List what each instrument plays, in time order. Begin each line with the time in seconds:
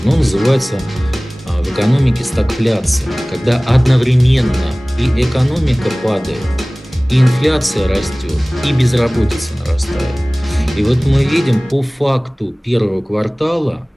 0.03 closed hi-hat
0.11 upright bass G#1, kick, closed hi-hat
0.20 snare
0.28 closed hi-hat
0.33 grand piano F#3 A#3, snare
0.38 grand piano C#4 G#4
0.45 snare, closed hi-hat
0.55 closed hi-hat
0.62 closed hi-hat
0.79 upright bass G#1, closed hi-hat
0.87 snare
0.95 grand piano F#3 A#3 C#4 G#4, kick, closed hi-hat
1.05 closed hi-hat
1.13 snare, closed hi-hat
1.30 closed hi-hat
1.39 closed hi-hat
1.47 kick, closed hi-hat
1.64 snare, closed hi-hat
1.70 grand piano F#3 A#3, closed hi-hat
1.74 grand piano C#4 G#4
1.81 snare, closed hi-hat
1.98 kick, closed hi-hat
2.16 closed hi-hat
2.23 snare
2.31 upright bass F#1, grand piano F#3 A#3 C#4 G#4, kick, closed hi-hat
2.49 snare, closed hi-hat, open hi-hat
2.66 snare, closed hi-hat
2.76 closed hi-hat
2.84 upright bass D#2, kick, closed hi-hat
2.92 snare
3.00 closed hi-hat
3.06 grand piano F3 C#4, snare
3.10 grand piano D#4 G#4
3.18 snare, closed hi-hat
3.26 closed hi-hat
3.35 closed hi-hat
3.44 closed hi-hat
3.52 closed hi-hat
3.61 snare
3.67 upright bass G#2, grand piano F3 C#4 D#4 G#4, kick, closed hi-hat
3.78 closed hi-hat
3.85 upright bass D#2, snare, closed hi-hat
4.03 closed hi-hat
4.12 closed hi-hat
4.20 kick, closed hi-hat
4.37 snare, closed hi-hat
4.42 upright bass C#2, grand piano F3 C#4, closed hi-hat
4.47 grand piano D#4 G#4
4.54 snare, closed hi-hat
4.71 kick, closed hi-hat
4.88 closed hi-hat
4.97 snare
5.04 grand piano F3 C#4 D#4 G#4, kick, closed hi-hat
5.14 upright bass D#2
5.22 snare, closed hi-hat, open hi-hat
5.39 snare, closed hi-hat
5.48 closed hi-hat
5.56 upright bass G#1, kick, closed hi-hat
5.65 snare
5.73 closed hi-hat
5.79 grand piano F#3 A#3, snare
5.83 grand piano C#4 G#4
5.90 snare, closed hi-hat
5.99 closed hi-hat
6.08 closed hi-hat
6.16 closed hi-hat
6.25 upright bass G#1, closed hi-hat
6.33 snare
6.40 grand piano F#3 A#3 C#4 G#4, kick, closed hi-hat
6.50 closed hi-hat
6.58 snare, closed hi-hat
6.76 closed hi-hat
6.84 closed hi-hat
6.92 kick, closed hi-hat
7.10 snare, closed hi-hat
7.15 grand piano F#3 A#3, closed hi-hat
7.20 grand piano C#4 G#4
7.26 snare, closed hi-hat
7.44 kick, closed hi-hat
7.61 closed hi-hat
7.70 snare
7.76 upright bass F#1, grand piano F#3 A#3 C#4 G#4, kick, closed hi-hat
7.95 upright bass C#2, snare, closed hi-hat, open hi-hat
8.02 grand piano F#3 A#3 C#4 G#4, kick
8.12 snare, closed hi-hat
8.21 closed hi-hat
8.29 upright bass D#2, kick, closed hi-hat, crash
8.37 snare
8.46 closed hi-hat
8.52 grand piano F3 C#4, snare
8.56 grand piano D#4 G#4
8.63 snare, closed hi-hat
8.71 closed hi-hat
8.80 closed hi-hat
8.89 closed hi-hat
8.97 closed hi-hat
9.05 snare
9.13 upright bass G#2, grand piano F3 C#4 D#4 G#4, kick, closed hi-hat
9.23 closed hi-hat
9.31 upright bass D#2, snare, closed hi-hat
9.48 closed hi-hat
9.57 closed hi-hat
9.65 kick, closed hi-hat
9.82 snare, closed hi-hat
9.88 upright bass C#2, grand piano F3 C#4, closed hi-hat
9.92 grand piano D#4 G#4
9.99 snare, closed hi-hat
10.17 kick, closed hi-hat
10.34 closed hi-hat
10.42 snare
10.49 grand piano F3 C#4 D#4 G#4, kick, closed hi-hat
10.59 upright bass D#2
10.67 snare, closed hi-hat, open hi-hat
10.85 snare, closed hi-hat
10.94 closed hi-hat
11.02 upright bass G#1, kick, closed hi-hat
11.11 snare
11.19 closed hi-hat
11.24 grand piano F#3 A#3, snare
11.29 grand piano C#4 G#4
11.36 snare, closed hi-hat
11.53 closed hi-hat
11.70 closed hi-hat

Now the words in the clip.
Оно называется а, в экономике стагфляция, когда одновременно и экономика падает, и инфляция растет, и безработица нарастает. И вот мы видим по факту первого квартала